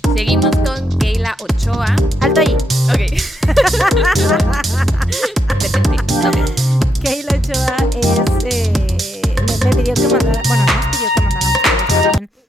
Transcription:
0.04 analog polysynth D#3 C4 D4 A#4, kick, closed hi-hat, maracas
0.18 closed hi-hat
0.28 fingered electric bass F2, analog polysynth F3 G#3 D#4 G4, high conga, maracas
0.41 analog polysynth F3 G#3 D#4 G4, closed hi-hat, maracas
0.52 fingered electric bass F2, analog polysynth F3 G#3 D#4 G4, kick, closed hi-hat, maracas
0.66 closed hi-hat
0.76 fingered electric bass F1, maracas
0.91 maracas
1.01 kick, closed hi-hat, high conga, maracas
1.14 fingered electric bass F2, closed hi-hat
1.25 maracas
1.39 closed hi-hat, maracas
1.49 kick, closed hi-hat, maracas
1.62 fingered electric bass G2, closed hi-hat, high conga
1.73 fingered electric bass G1, low conga, maracas
1.86 fingered electric bass G2, closed hi-hat, maracas
1.97 fingered electric bass D2, analog polysynth F3 A#3 D4 G4, kick, closed hi-hat, maracas
2.11 fingered electric bass G1, closed hi-hat
2.21 analog polysynth F3 A#3 D4 G4, high conga, low conga, maracas
2.35 analog polysynth F3 A#3 D4 G4, closed hi-hat, maracas
2.46 fingered electric bass C2, analog polysynth D#3 C4 D4 A#4, kick, closed hi-hat, maracas
2.60 closed hi-hat
2.70 fingered electric bass C3, open hi-hat, maracas
2.85 maracas
2.94 kick, closed hi-hat, high conga, maracas
3.08 fingered electric bass C2, closed hi-hat
3.19 open hi-hat, maracas
3.33 maracas
3.43 fingered electric bass F2, kick, closed hi-hat, low conga, maracas
3.56 closed hi-hat, high conga
3.67 fingered electric bass C2, open hi-hat, maracas
3.80 cross-stick, closed hi-hat, maracas
3.91 analog polysynth D#3 C4 D4 A#4, kick, closed hi-hat, maracas
4.05 closed hi-hat
4.15 fingered electric bass F2, analog polysynth F3 G#3 D#4 G4, open hi-hat, high conga, maracas
4.29 analog polysynth F3 G#3 D#4 G4, closed hi-hat, maracas
4.39 fingered electric bass F2, analog polysynth F3 G#3 D#4 G4, kick, closed hi-hat, maracas
4.53 closed hi-hat
4.64 fingered electric bass F1, open hi-hat, maracas
4.78 maracas
4.88 kick, closed hi-hat, high conga, maracas
5.01 fingered electric bass F2, closed hi-hat
5.12 open hi-hat, maracas
5.26 closed hi-hat, maracas
5.36 kick, closed hi-hat, maracas
5.50 fingered electric bass G2, cross-stick, closed hi-hat, high conga
5.60 fingered electric bass G1, open hi-hat, low conga, maracas
5.74 fingered electric bass G2, cross-stick, closed hi-hat, maracas
5.84 fingered electric bass D2, analog polysynth F3 A#3 D4 G4, kick, closed hi-hat, maracas
5.98 fingered electric bass G1, closed hi-hat
6.08 analog polysynth F3 A#3 D4 G4, open hi-hat, high conga, low conga, maracas
6.22 analog polysynth F3 A#3 D4 G4, closed hi-hat, maracas
6.33 fingered electric bass C2, analog polysynth D#3 C4 D4 A#4, kick, closed hi-hat, maracas
6.47 closed hi-hat
6.57 fingered electric bass C3, open hi-hat, maracas
6.71 maracas
6.81 kick, closed hi-hat, high conga, maracas
6.95 fingered electric bass C2, closed hi-hat
7.05 open hi-hat, maracas
7.20 maracas
7.30 fingered electric bass F2, kick, closed hi-hat, low conga, maracas
7.44 closed hi-hat, high conga
7.54 fingered electric bass C2, open hi-hat, maracas
7.67 cross-stick, closed hi-hat, maracas
7.78 analog polysynth D#3 C4 D4 A#4, kick, closed hi-hat, maracas
7.92 closed hi-hat
8.02 fingered electric bass F2, analog polysynth F3 G#3 D#4 G4, open hi-hat, high conga, maracas
8.16 analog polysynth F3 G#3 D#4 G4, closed hi-hat, maracas
8.26 fingered electric bass F2, analog polysynth F3 G#3 D#4 G4, kick, closed hi-hat, maracas
8.40 closed hi-hat
8.51 fingered electric bass F1, open hi-hat, maracas
8.64 closed hi-hat, maracas
8.75 kick, closed hi-hat, high conga, maracas
8.89 fingered electric bass F2, closed hi-hat
8.99 open hi-hat, maracas
9.13 maracas
9.23 kick, closed hi-hat, maracas
9.37 fingered electric bass G2, cross-stick, closed hi-hat, high conga
9.48 fingered electric bass G1, open hi-hat, low conga, maracas
9.61 fingered electric bass G2, cross-stick, closed hi-hat, maracas
9.72 fingered electric bass D2, analog polysynth F3 A#3 D4 G4, kick, closed hi-hat, maracas
9.86 fingered electric bass G1, closed hi-hat
9.96 analog polysynth F3 A#3 D4 G4, open hi-hat, high conga, low conga, maracas
10.09 analog polysynth F3 A#3 D4 G4, closed hi-hat, maracas
10.20 fingered electric bass C2, analog polysynth D#3 C4 D4 A#4, violin section A#5, kick, closed hi-hat, maracas
10.34 closed hi-hat
10.44 fingered electric bass C3, open hi-hat, maracas
10.58 maracas
10.68 kick, clap, closed hi-hat, high conga, maracas
10.82 fingered electric bass C2, closed hi-hat
10.93 open hi-hat, maracas
11.07 maracas
11.16 fingered electric bass F2, kick, closed hi-hat, low conga, maracas
11.30 closed hi-hat, high conga
11.41 fingered electric bass C2, open hi-hat, maracas
11.55 cross-stick, closed hi-hat, maracas
11.65 analog polysynth D#3 C4 D4 A#4, kick, clap, closed hi-hat
11.79 closed hi-hat
11.89 fingered electric bass F2, analog polysynth F3 G#3 D#4 G4, open hi-hat, high conga, maracas
12.03 analog polysynth F3 G#3 D#4 G4, closed hi-hat, maracas
12.13 fingered electric bass F2, analog polysynth F3 G#3 D#4 G4, kick, closed hi-hat, maracas

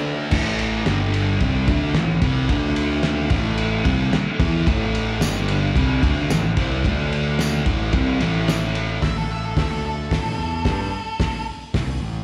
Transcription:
Already playing: picked electric bass D3, distorted electric guitar D3 A3 D4
0.31 picked electric bass A1, distorted electric guitar A2 E3 A3, kick, crash
0.59 ride
0.86 picked electric bass G1, distorted electric guitar G2 D3 G3, snare, ride
1.14 ride
1.40 picked electric bass C2, distorted electric guitar C3 G3 C4, kick, ride
1.68 picked electric bass D2, distorted electric guitar D3 A3 D4, kick, ride
1.94 picked electric bass A1, distorted electric guitar A2 E3, snare, ride
2.22 picked electric bass C2, distorted electric guitar C3 G3 C4, kick, ride
2.49 picked electric bass D2, distorted electric guitar D3 A3 D4, kick, ride
2.76 ride
3.03 snare, ride
3.30 picked electric bass A1, distorted electric guitar A2 E3 A3, kick, ride
3.58 ride
3.85 picked electric bass C2, distorted electric guitar C3 G3 C4, kick, ride
4.12 muted distorted electric guitar stroke, muted picked electric bass stroke, snare, ride
4.39 picked electric bass E2, distorted electric guitar E3 B3 E4, kick, ride
4.67 picked electric bass A1, distorted electric guitar A2 E3 A3, kick, ride
4.95 ride
5.20 picked electric bass G1, distorted electric guitar G2 D3 G3, snare, ride, tambourine
5.48 ride
5.76 picked electric bass C2, distorted electric guitar C3 G3 C4, kick, ride
6.02 picked electric bass D2, distorted electric guitar D3 A3 D4, kick, ride
6.30 picked electric bass A1, distorted electric guitar A2 E3, snare, ride, tambourine
6.57 picked electric bass C2, distorted electric guitar C3 G3 C4, kick, ride
6.84 picked electric bass D2, distorted electric guitar D3 A3 D4, kick, ride
7.13 ride
7.39 snare, ride, tambourine
7.66 picked electric bass A1, distorted electric guitar A2 E3 A3, kick, ride
7.93 picked electric bass C2, distorted electric guitar C3 G3 C4, kick, ride
8.20 picked electric bass A1, distorted electric guitar A2 E3 A3, ride
8.48 snare, ride, tambourine
8.75 ride
9.02 picked electric bass A1, lead electric guitar E5, kick, snare, open hi-hat
9.18 lead electric guitar A4
9.31 lead electric guitar E5
9.45 lead electric guitar A4
9.56 picked electric bass D2, lead electric guitar E5, kick, snare, open hi-hat
9.70 lead electric guitar A4
9.86 lead electric guitar A4
10.11 picked electric bass A1, kick, snare, open hi-hat
10.38 picked electric bass E2
10.65 picked electric bass G2, kick, snare, open hi-hat
11.20 kick, snare, open hi-hat
11.74 picked electric bass C2, kick, snare, open hi-hat
12.01 picked electric bass A1

